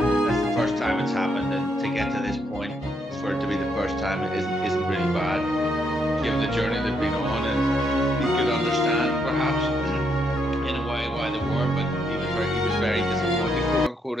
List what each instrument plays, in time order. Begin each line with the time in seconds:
Already playing: harp B2 B3 D#4 G#4, french horn section G#3 D#4, viola section B3
0.01 double bass section B1, cello section B2, clarinet G#4, violin section G#5
0.28 double bass section B1, cello section B2, viola section G#3, clarinet F4, violin section F5 G#5
0.42 cello section B2, violin section G#5
0.56 double bass section B1, cello section B2, clarinet D#4, violin section D#5 G#5
0.67 harp C#3
0.71 harp A#3
0.76 harp F#4
0.80 french horn section A#3, clarinet C#4, harp C#5
0.84 double bass section C#2, cello section C#3, viola section A#3, bassoon C#4, french horn section F#4, violin section C#5 A#5, oboe F#5, flute A#5
0.99 cello section C#3, violin section A#5
1.28 cello section C#3, violin section A#5
1.40 double bass section C#2, cello section C#3, french horn section F#3, violin section A#5
1.56 cello section C#3, violin section A#5
1.69 french horn section A#3
1.80 harp C#3 G#3, cello section C#3, violin section A#5
1.90 harp F4
1.94 french horn section B3, harp C#5
1.98 double bass section C#2, cello section C#3, bassoon C#4, violin section F5, oboe F5, flute G#5
2.12 cello section C#3, violin section F5
2.26 double bass section C#2, cello section C#3, violin section F5
2.54 double bass section C#2, cello section C#3, french horn section C#4, violin section F5
2.69 cello section C#3, violin section F5
2.82 double bass section C#2, cello section C#3 D#3, french horn section B3 D#4, viola section D#4, violin section D#5 F5
3.10 double bass section C#2, harp F#2, cello section C#3, bassoon C#3, violin section C#4 C#5, clarinet C#4, french horn section C#4, viola section C#4, oboe C#5, flute C#5
3.23 harp A#3
3.38 harp C#5
3.50 harp A#4
3.64 harp F#5
3.77 harp C#6
3.90 harp F#5
4.04 harp C#5
4.15 double bass section F#2, harp C#3, cello section F#3, bassoon F#3, french horn section F#4, viola section F#4, violin section F#4 F#5, clarinet F#4, oboe F#5, flute F#5
4.30 harp A#3
4.43 harp C#5
4.56 harp A#4
4.69 harp F#5
4.82 harp C#6
4.91 double bass section F2, cello section F3, bassoon F3, violin section F4 F5, french horn section F4, viola section F4, clarinet F4, flute F5, oboe F5, harp F#5
5.06 harp C#5
5.18 double bass section D#2, harp B2, cello section D#3, bassoon D#3, violin section D#4 D#5, clarinet D#4, viola section D#4, french horn section D#4, flute D#5, oboe D#5
5.31 harp G#3
5.44 harp B4
5.58 harp G#4
5.82 harp B5
5.95 harp D#5
6.07 harp B4
6.20 double bass section C#2, harp B2, cello section C#3, bassoon C#3, violin section C#4 C#5, clarinet C#4, french horn section C#4, viola section C#4, flute C#5, oboe C#5
6.34 harp G#3
6.45 double bass section A#1, cello section A#2, bassoon A#2, french horn section A#3, violin section A#3 A#4, clarinet A#3, viola section A#3, flute A#4, oboe A#4, harp B4
6.59 harp G#4
6.71 double bass section B1, cello section B2, bassoon B2, violin section B3 B4, french horn section B3, viola section B3, clarinet B3, flute B4, oboe B4, harp D#5
6.85 harp B5
6.96 double bass section D#2, cello section D#3, bassoon D#3, violin section D#4 D#5, french horn section D#4, viola section D#4, clarinet D#4, flute D#5, harp D#5, oboe D#5
7.10 harp B4
7.21 double bass section C#2, harp C#3, cello section C#3, bassoon G#3, violin section B3 C#4 C#5, french horn section C#4, viola section C#4, clarinet F4, oboe B4, flute C#6
7.33 violin section G#3 C#4, harp C#4
7.48 violin section B3 C#4, harp B4
7.61 violin section G#3 C#4, harp C#5
7.73 violin section B3 C#4, harp F5
7.86 violin section G#3 C#4, harp B5
7.98 violin section B3 C#4
8.12 violin section G#3 C#4, harp B4
8.24 double bass section D#2, harp D#3, cello section F#3, violin section A#3 D#4 F#5, bassoon A#3, clarinet D#4, viola section F#4, french horn section F#4, oboe A#4, flute D#6
8.38 violin section A#3 D#4, harp D#4
8.51 cello section F3, violin section A#3 D#4 F5, french horn section F4, viola section F4, harp A#4
8.64 violin section A#3 D#4, harp D#5
8.77 violin section A#3 D#4, harp A#5
8.90 violin section A#3 D#4, harp D#5
9.02 cello section D#3, violin section A#3 D#4 D#5, french horn section D#4, viola section D#4, harp A#5
9.15 violin section A#3 D#4, harp A#4
9.28 double bass section C#2, harp C#3, cello section D#3, violin section C#4 D#5, bassoon C#4, viola section D#4, french horn section D#4, clarinet F#4, flute C#6
9.44 violin section A#3 F#4
9.55 violin section C#4, harp A#4
9.68 violin section A#3 F#4, harp C#5
9.82 cello section C#3, french horn section C#4, violin section C#4 C#5, viola section C#4, harp F#5
9.95 violin section A#3 F#4, harp A#5
10.08 violin section C#4, harp F#5
10.21 violin section A#3 F#4, harp A#4
10.34 harp C#3, violin section C#4, clarinet F4, oboe G#4
10.47 violin section G#3 F4, harp C#4
10.61 violin section C#4, harp G#4
10.74 violin section G#3 F4, harp C#5
10.89 violin section C#4, harp F5
11.01 violin section G#3 F4, harp G#5
11.13 cello section D#3, violin section C#4 D#5, french horn section D#4, viola section D#4, harp F5
11.28 violin section G#3 F4, harp G#4
11.40 double bass section F#1, harp F#2, timpani F#2, cello section C#3, french horn section C#4, violin section C#4 C#5, viola section C#4, clarinet F#4, oboe A#4
11.54 violin section A#3 F#4, harp C#4
11.67 violin section C#4, harp A#4
11.78 violin section A#3 F#4, harp C#5
11.91 cello section D#3, violin section C#4 D#5, french horn section D#4, viola section D#4, harp F#5
12.05 violin section A#3 F#4, harp A#5
12.16 cello section F3, violin section C#4 F5, french horn section F4, viola section F4, harp F#5
12.31 violin section A#3 F#4, harp A#4
12.41 harp C#3, cello section F#3, violin section C#4 F#5, viola section F#4, french horn section F#4
12.56 violin section A#3 F#4, harp C#4
12.68 cello section G#3, violin section C#4 G#5, viola section G#4, french horn section G#4, harp A#4
12.81 violin section A#3 F#4, harp C#5
12.94 cello section F#3, violin section C#4 F#5, viola section F#4, french horn section F#4, harp F#5
13.08 violin section A#3 F#4, harp A#5
13.19 cello section F3, violin section C#4 F5, viola section F4, french horn section F4, harp F#5
13.32 violin section A#3 F#4, harp A#4
13.44 double bass section B1, harp B2, cello section D#3, bassoon G#3, viola section D#4, clarinet D#4, oboe G#4, violin section D#5, flute B5
13.48 violin section B3, french horn section D#4
13.59 violin section G#3 D#4, harp B3
13.71 harp G#4
13.76 violin section B3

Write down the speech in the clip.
that's the first time it's happened, and to get to this point, for it to be the first time isn't isn't really bad, given the journey they've been on, and he could understand perhaps in a way why they were, but he was very he was very disappointed, quote unquote,